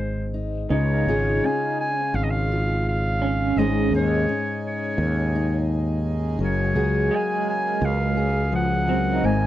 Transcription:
0.00 0.66 G#1 medium
0.00 0.69 G#2 medium
0.00 0.66 G#3 soft
0.00 0.66 C4 soft
0.00 0.33 D#4 soft
0.00 1.08 G#4 medium
0.00 0.31 C5 medium
0.34 0.70 D#4 soft
0.70 1.04 C#2 medium
0.70 3.57 C#3 medium
0.70 6.37 C#3 medium
0.70 9.46 G#3 medium
0.70 1.99 D#4 medium
0.70 3.55 F4 medium
0.70 1.47 C#5 medium
1.05 1.39 G#1 medium
1.05 1.44 C#4 medium
1.05 2.51 F4 medium
1.09 3.60 G#4 medium
1.44 3.58 C#4 medium
1.44 1.80 G#5 loud
1.80 2.17 G#5 loud
2.14 3.53 G#1 loud
2.14 2.25 F5 medium
2.24 2.32 D#5 medium
2.30 2.87 F5 medium
2.52 3.54 F4 medium
2.88 3.59 F5 medium
3.22 3.89 C#4 medium
3.56 3.90 G#1 medium
3.56 6.41 G#2 medium
3.56 6.40 G#3 medium
3.56 3.94 C#4 medium
3.56 3.94 D#4 medium
3.56 6.39 D#4 medium
3.56 6.39 G#4 medium
3.56 3.95 G#4 medium
3.56 3.93 D#5 medium
3.91 4.25 D#2 medium
3.91 4.29 C#4 medium
3.91 5.34 D#4 medium
3.95 6.76 G#4 medium
3.95 4.61 C#5 medium
4.29 6.37 C#4 medium
4.67 5.68 C#5 medium
4.98 6.36 D#2 loud
5.35 6.41 D#4 medium
6.39 6.73 F#1 medium
6.39 9.21 C#3 medium
6.39 8.87 F#3 medium
6.39 9.46 A#3 medium
6.39 9.22 G#4 medium
6.44 7.16 C#5 medium
6.75 7.09 C#2 medium
6.75 7.11 F#4 medium
6.75 8.17 G#4 medium
7.11 8.38 G#3 medium
7.11 7.49 G#5 medium
7.49 7.87 G#5 medium
7.82 9.20 C#2 loud
7.82 8.54 F5 medium
8.17 9.46 G#4 medium
8.52 8.88 F3 medium
8.52 9.26 F#5 loud
8.88 9.24 F#3 medium
8.88 9.46 C4 medium
9.12 9.46 D#4 soft
9.23 9.46 G#1 medium
9.23 9.46 G#2 medium
9.23 9.46 C3 medium
9.23 9.46 D#4 medium
9.23 9.46 G#5 loud

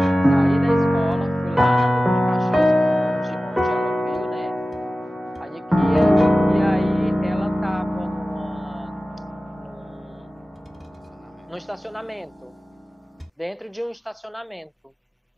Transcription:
0.00 1.55 F#2 soft
0.00 1.08 C#5 medium
0.24 1.55 C#3 soft
0.68 1.56 A#3 soft
1.57 5.93 B2 soft
1.57 2.57 B4 medium
2.06 4.09 F#3 soft
2.54 4.69 D#4 soft
2.54 3.53 D#5 soft
3.56 5.93 F#4 soft
3.56 5.31 B4 soft
5.72 10.51 B1 soft
5.81 10.61 F#2 soft
5.91 10.71 D#3 soft
5.95 10.75 D#5 soft
6.01 10.80 G#3 soft
6.11 10.90 F#4 soft
6.21 11.00 B4 soft

